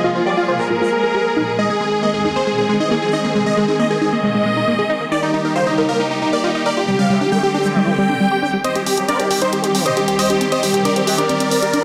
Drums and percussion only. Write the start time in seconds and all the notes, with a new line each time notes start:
8.64 closed hi-hat
8.75 closed hi-hat
8.86 open hi-hat
8.97 closed hi-hat
9.08 closed hi-hat
9.20 closed hi-hat
9.31 open hi-hat
9.42 closed hi-hat
9.53 closed hi-hat
9.64 closed hi-hat
9.75 open hi-hat
9.86 closed hi-hat
9.97 closed hi-hat
10.08 closed hi-hat
10.19 open hi-hat
10.30 closed hi-hat
10.41 closed hi-hat
10.52 closed hi-hat
10.63 open hi-hat
10.74 closed hi-hat
10.85 closed hi-hat
10.96 closed hi-hat
11.07 open hi-hat
11.18 closed hi-hat
11.29 closed hi-hat
11.40 closed hi-hat
11.51 open hi-hat
11.62 closed hi-hat
11.74 closed hi-hat